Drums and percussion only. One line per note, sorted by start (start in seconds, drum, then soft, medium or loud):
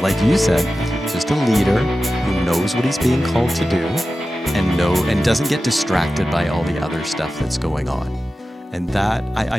0.09 shaker medium
0.58 shaker loud
1.08 shaker medium
1.55 shaker medium
2.04 shaker loud
2.53 shaker loud
3.01 shaker medium
3.49 shaker medium
3.97 shaker loud
4.47 shaker medium
4.72 shaker soft
4.95 shaker loud
5.22 shaker soft
5.45 shaker loud
5.71 shaker soft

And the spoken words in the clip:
like you said, he's just a leader who knows what he's being called to do and know and doesn't get distracted by all the other stuff that's going on. And that I, I